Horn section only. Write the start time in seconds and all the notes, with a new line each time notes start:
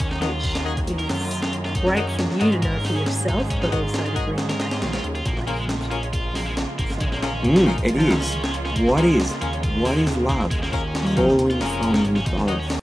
0.22 F#4 A#4 C#5 D#5
0.65 F#4 A#4 C#5 D#5
1.97 F#4 A#4 C#5 D#5
2.41 F#4 A#4 C#5 D#5
3.72 F#4 A#4 C#5 D#5
4.16 F#4 A#4 C#5 D#5
5.47 C#4 F4 G#4 A#4
5.91 C#4 F4 G#4 A#4
7.23 C#4 F4 G#4 A#4
7.66 C#4 F4 G#4 A#4
8.98 C#4 F4 G#4 A#4
9.42 C#4 F4 G#4 A#4
10.73 C#4 F4 G#4 A#4
11.17 C#4 F4 G#4 A#4
11.61 C#4 F4 G#4 A#4
11.94 C#4 F4 G#4 A#4
12.48 F#4 A#4 C#5 D#5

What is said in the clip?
which is great for you to know for yourself, but also to bring back into your relationship. So, Mm, it is. Um, What is what is love calling from you both?